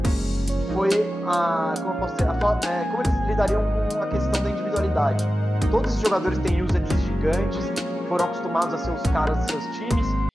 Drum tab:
CC |x---------------|----------------|----------------|
HH |x-x-x-x-x-x-x-x-|x-x-x-x-x-x-x-x-|x-x-x-x-x-x-x-x-|
SD |----o------ro---|----o------ro---|----o------ro---|
BD |o---------o---o-|----------o---oo|o---------o---o-|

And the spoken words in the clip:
foi a como eu posso dizer a, é, como eles lidariam com a questão da individualidade. Todos esses jogadores têm usages gigantes, foram acostumados a ser os caras de seus times